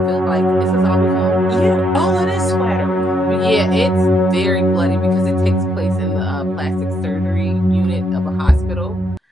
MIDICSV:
0, 0, Header, 1, 4, 480
1, 0, Start_track
1, 0, Tempo, 500000
1, 8806, End_track
2, 0, Start_track
2, 0, Title_t, "Ambient pad"
2, 0, Program_c, 0, 92
2, 0, Note_on_c, 0, 61, 80
2, 0, Note_on_c, 0, 66, 73
2, 0, Note_on_c, 0, 73, 75
2, 8137, Note_off_c, 0, 61, 0
2, 8149, Note_on_c, 0, 61, 72
2, 8154, Note_off_c, 0, 73, 0
2, 8158, Note_off_c, 0, 66, 0
2, 8806, Note_off_c, 0, 61, 0
2, 8806, End_track
3, 0, Start_track
3, 0, Title_t, "Synth drone"
3, 0, Program_c, 1, 95
3, 0, Note_on_c, 1, 42, 76
3, 0, Note_on_c, 1, 54, 71
3, 8113, Note_off_c, 1, 42, 0
3, 8124, Note_on_c, 1, 42, 75
3, 8126, Note_off_c, 1, 54, 0
3, 8138, Note_on_c, 1, 54, 76
3, 8806, Note_off_c, 1, 42, 0
3, 8806, Note_off_c, 1, 54, 0
3, 8806, End_track
4, 0, Start_track
4, 0, Title_t, "Taiko and cinematic ensemble drums"
4, 8142, Note_on_c, 9, 41, 65
4, 8238, Note_off_c, 9, 41, 0
4, 8806, End_track
0, 0, End_of_file